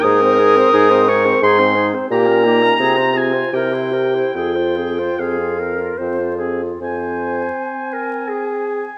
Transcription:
<<
  \new Staff \with { instrumentName = "Oboe" } { \time 3/4 \key f \minor \tempo 4 = 82 ees'''4. des'''8 c'''8 r8 | bes''4. aes''8 g''4 | g''4 f''4 r4 | aes''16 aes''16 aes''16 aes''16 aes''16 aes''16 aes''16 aes''16 aes''16 aes''16 aes''16 aes''16 | }
  \new Staff \with { instrumentName = "Flute" } { \time 3/4 \key f \minor aes'16 c''16 aes'16 c''16 aes'16 c''16 aes'16 c''16 aes'16 c''16 aes'16 c''16 | g'16 bes'16 g'16 bes'16 aes'16 c''16 aes'16 c''16 bes'16 c''16 bes'16 c''16 | aes'16 c''16 aes'16 c''16 aes'8 bes'8 c''8 aes'8 | aes''2. | }
  \new Staff \with { instrumentName = "French horn" } { \time 3/4 \key f \minor bes'2 aes'8 r8 | g'8 ees'8 f'4 e'8 g'8 | f'2~ f'8 r8 | c'2. | }
  \new Staff \with { instrumentName = "Clarinet" } { \time 3/4 \key f \minor ees'16 c'16 ees'16 c'16 ees'16 c'16 ees'16 c'16 ees'16 c'16 ees'16 c'16 | bes16 des'16 bes16 des'16 c'16 f'16 c'16 f'16 g'16 e'16 g'16 e'16 | c'16 f'16 c'16 f'16 c'16 f'16 c'16 f'16 c'16 f'16 c'16 f'16 | c''4. bes'8 aes'4 | }
  \new Staff \with { instrumentName = "Bassoon" } { \clef bass \time 3/4 \key f \minor aes,4 aes,4 aes,4 | bes,4 c4 c4 | f,4 f,4 f,4 | f,4 r2 | }
>>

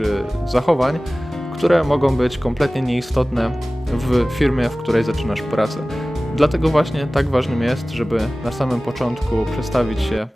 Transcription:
<<
  \new Staff \with { instrumentName = "Violin section" } { \time 4/4 \key aes \major \tempo 4 = 118 r1 | r1 | r1 | r1 |
<des'' f'' bes'' ees'''>1 | }
  \new Staff \with { instrumentName = "Grand piano" } { \time 4/4 \key aes \major c''16 ees''16 f''2. aes'8~ | aes'8 r2. r8 | r1 | r1 |
g'2. r4 | }
  \new Staff \with { instrumentName = "Flugelhorn" } { \time 4/4 \key aes \major aes'8 f'8 g'4 f'4. ges'8~ | ges'8 r2. r8 | c''8 aes'8 bes'4 aes'4. a'8~ | a'8 r2. r8 |
r8 g'8 aes'8 a'8 bes'8 a'8 aes'8 g'8 | }
  \new Staff \with { instrumentName = "Nylon-string guitar" } { \time 4/4 \key aes \major << { <ees' f' c''>4 r8 <f c' ees'>4 <f c' ees'>4 <a ees'>8~ | <a ees'>4 <a ees' ges'>4 r8 <a ees' ges'>4 <ees aes des'>8~ | <ees aes des'>4. <ees aes des'>4 <ees aes des'>4 <ees a des'>8~ | <ees a des'>4 <dis a cis'>4 r8 <dis a cis'>4. |
<f bes ees'>4 <f bes ees'>4 r8 <f bes ees'>4 <g des' ees'>8 | } \\ { aes,2 ees2 | f2 c2 | bes,2 f,2 | b,2 fis,2 |
des2 aes,2 | } >> }
  \new Staff \with { instrumentName = "Upright bass" } { \clef bass \time 4/4 \key aes \major aes,,8 aes,,8 r4 ees,4. aes,,8 | f,,8 f,,8 r4 c,4. f,,8 | bes,,8 bes,,8 r4 f,4. bes,,8 | b,,8 b,,8 r4 fis,4. b,,8 |
des,8 des,8 r4 aes,,4. des,8 | }
  \new DrumStaff \with { instrumentName = "Drums" } \drummode { \time 4/4 <hh bd ss>8 hh8 hh8 <hh bd ss>8 <hh bd>8 hh8 <hh ss>8 <hh bd>8 | <hh bd>8 hh8 <hh ss>8 <hh bd>8 <hh bd>8 hh8 <hh ss>8 <hh bd>8 | <hh bd ss>8 hh8 hh8 <hh bd ss>8 <hh bd>8 hh8 <hh ss>8 <hh bd>8 | <hh bd>8 hh8 <hh ss>8 <hh bd>8 <hh bd>8 hh8 <hh ss>8 <hh bd>8 |
<hh bd ss>8 hh8 hh8 <hh bd ss>8 <hh bd>8 hh8 <hh ss>8 <hh bd>8 | }
>>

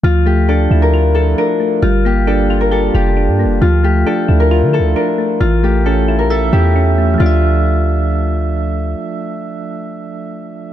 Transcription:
<<
  \new Staff \with { instrumentName = "Harp" } { \time 4/4 \key d \minor \tempo 4 = 134 f'8 g'8 a'8. bes'16 r8 a'8 bes'8 r8 | f'8 g'8 a'8. bes'16 a'8 g'4. | f'8 g'8 a'8. bes'16 r8 a'8 bes'8 r8 | f'8 g'8 a'8. bes'16 a'8 g'4. |
f'2. r4 | r1 | }
  \new Staff \with { instrumentName = "Synth keys" } { \time 4/4 \key d \minor f8 a8 d'8 e'8 f'8 e'8 d'8 a8 | g8 bes8 d'8 f'8 g'8 f'8 d'8 bes8 | f8 a8 d'8 e'8 f'8 e'8 d'8 a8 | e8 a8 cis'8 e'8 e''8 e'8 cis'8 a8 |
<f a d' e''>1~ | <f a d' e''>1 | }
  \new Staff \with { instrumentName = "808-style bass" } { \clef bass \time 4/4 \key d \minor d,4. d,4. r4 | g,,2~ g,,8 f,,8. g,16. f,,16. | d,4 r8 d,8. d16. d,16. r4 | a,,4.~ a,,16 bes,,8. e,4. |
d,1 | r1 | }
>>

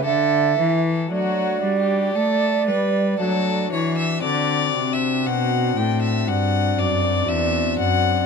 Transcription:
<<
  \new Staff \with { instrumentName = "Flute" } { \time 4/4 \key d \major \tempo 4 = 58 e''8 r8 d''2~ d''8 r8 | r2 d''2 | }
  \new Staff \with { instrumentName = "Violin" } { \time 4/4 \key d \major a'4 \tuplet 3/2 { fis'4 g'8 } a'8 b'8 a'8 cis''16 e''16 | \tuplet 3/2 { d''4 e''8 } fis''8 g''16 e''16 fis''8 d''8 e''8 fis''8 | }
  \new Staff \with { instrumentName = "Pipe organ" } { \time 4/4 \key d \major r4 <a d' fis'>4 r4 <a d' fis'>4 | <c' d' fis'>1 | }
  \new Staff \with { instrumentName = "Pipe organ" } { \clef bass \time 4/4 \key d \major d8 e8 fis8 g8 a8 g8 fis8 e8 | d8 c8 b,8 a,8 g,8 fis,8 e,8 fis,8 | }
  \new Staff \with { instrumentName = "Cello" } { \clef bass \time 4/4 \key d \major d8 e8 fis8 g8 a8 g8 fis8 e8 | d8 c8 b,8 a,8 g,8 fis,8 e,8 fis,8 | }
>>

